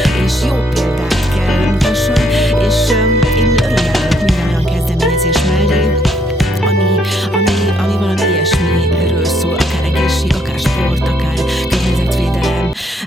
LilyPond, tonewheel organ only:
\new Staff \with { instrumentName = "Tonewheel organ" } { \time 12/8 \key e \minor \tempo 4. = 57 <b dis' a' b'>1. | <gis f' g' dis''>8 <e' g' d'' fis''>1~ <e' g' d'' fis''>4. | <a c' g' b'>1. | }